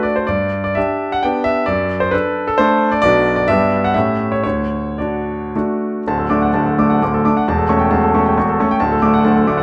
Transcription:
Already playing: A3 D4 F#4
0.03 D5
0.16 C5
0.27 G2 D5
0.64 D5
0.75 D4 G4 E5
1.12 F#5
1.23 B3 D4 G4 G5
1.44 E5
1.66 F#2 D5
2.00 C5
2.11 D4 A4 B4
2.47 A4
2.58 A3 D4 A4 C5
2.92 D5
3.02 B1 B3 D4 F#4 D5
3.36 D5
3.48 G2 B3 D4 G4 E5
3.84 F#5
3.94 A2 A3 C#4 G4 E5
4.32 C#5
4.44 D2 C#5
4.98 D4 F#4 D5
5.56 A3 D4 F#4
6.08 D1 D2 A5
6.19 A4
6.30 A3 D4 D6
6.42 F#5
6.54 D1 D2 A5
6.66 A4
6.78 A3 D4 D6
6.90 F#5
7.02 D1 D2 D6
7.14 A4
7.25 A3 D4 D6
7.37 F#5
7.48 E1 E2 A5
7.58 A4
7.69 A3 C#4 C#6
7.79 G5
7.91 E1 E2 A5
8.03 A4
8.15 A3 C#4 C#6
8.26 G5
8.38 E1 E2 C#6
8.49 A4
8.60 A3 C#4 C#6
8.71 G5
8.80 D1 D2 A5
8.92 A4
9.02 A3 D4 D6
9.14 F#5
9.24 D1 D2 A5
9.36 A4
9.47 A3 D4 D6
9.58 F#5

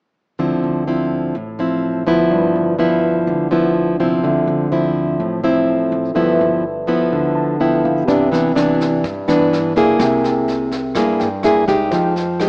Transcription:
0.39 D2 D3 F3 C4 E4
0.64 D2
0.87 F3 C4 E4
1.35 A1 A2
1.59 F3 C4 E4
2.07 D2 F3 B3 E4
2.31 G1 G2
2.56 G1
2.79 F3 B3 E4
3.27 D2 D3
3.51 F3 B3 E4
4.00 C2 F3 C4 E4
4.23 D2 D3 A4 C5 E5
4.47 D2
4.72 F3 C4 E4
5.20 A1 A2
5.43 F3 C4 E4
5.92 A1
6.15 G1 G2 F3 B3 E4 A4 B4
6.19 E5
6.41 G1
6.87 F3 B3 E4
7.12 D2 D3
7.35 A5
7.60 F3 B3 E4 G5
7.85 G1 F5
8.05 C2 C3 E3 B3 D4 G4 B4, kick, snare
8.10 D5 E5
8.32 E3 B3 D4, snare
8.56 E3 B3 D4, cross-stick, snare
8.80 kick, snare
9.04 G2, kick, snare
9.28 G2 E3 B3 D4, cross-stick, snare
9.53 snare
9.76 C2 A#3 E4 G#4, kick, snare
9.96 C2 G#4 A#4 E5, kick, cross-stick, snare
10.01 C3 G5
10.24 snare
10.48 snare
10.71 kick, snare
10.95 G2 A#3 E4 G#4, kick, cross-stick, snare
11.20 G2 G5, snare
11.43 A#3 E4 G#4 E5, cross-stick, snare
11.68 C2 G#3 D#4 G4, kick, snare
11.91 F2 F3 C5 D#5 G5, kick, snare
12.16 snare
12.40 G#3 D#4 G4, cross-stick, snare

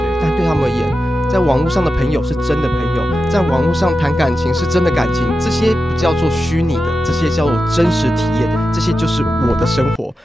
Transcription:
Already playing: B1 B3 G#4
0.20 B3
0.55 F#1 B3
0.90 B1 B3 B4
1.28 B3
1.65 B3 F#4
2.00 B3
2.37 B3 F#4
2.72 B1 B3
3.09 E1 E3 G#4
3.47 B3 B4
3.83 E3
4.18 B3 B4
4.56 E3 F#4
4.92 B1 B3
5.28 E1 B2 G#4
5.64 B3 F#4
6.01 E3 G#4
6.35 B3
6.74 E3 F#4
7.08 E1 B3
7.45 A1 A3 E4
7.81 A3 D#4
8.18 A3
8.53 A3 E4
8.90 A3 E4
9.25 E1 A3
9.60 A1 E3
9.65 A4

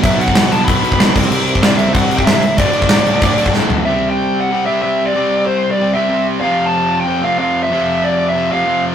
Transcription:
0.01 B1 B2 F#3 E5, kick, crash
0.05 B3
0.17 B1 F#5, crash
0.28 kick
0.34 B1, snare, crash
0.49 B1 B2 F#3 B3 A5, crash
0.65 B1 B5, kick
0.69 crash
0.82 B1, crash
0.92 kick
0.98 B1, snare, crash
1.13 C2 C3 G3 C4, kick, crash
1.30 C2, crash
1.48 crash
1.55 kick
1.60 C2 C3 G3, snare, crash
1.65 C4 D5
1.77 C2 E5, crash
1.93 C2 F#5, kick, crash
2.10 C2, crash
2.18 G5, kick
2.25 C2 E5, snare, crash
2.33 E5
2.40 C#2, crash
2.56 D1 D2 A2 D3 D5, kick, crash
2.73 D1, crash
2.82 kick
2.89 D1, snare, crash
3.04 D1 D2 A2 D3, crash
3.22 D1, kick, crash
3.38 D1, crash
3.46 kick
3.54 D1, snare
3.69 D1, floor tom
3.85 C3 G3 C4 E5
4.10 G5
4.41 F#5
4.51 C3 G3 C4
4.66 C3 G3 C4 E5
4.82 C3 G3 C4 E5
5.06 D5
5.14 C3 G3 C4
5.46 C5
5.71 D5
5.78 C3 G3 C4
5.93 G3 C4 E5
5.98 C3
6.09 C3 G3
6.14 C4
6.41 F2 C3 F3 F5
6.66 A5
7.00 G5
7.06 F2 C3 F3
7.22 F2 C3 F3 F5
7.38 F2 C3 F3 F5
7.63 E5
7.71 F2 C3 F3
8.04 D5
8.29 E5
8.34 F2 C3 F3
8.51 F2 C3 F3 F5
8.65 F2 C3 F3

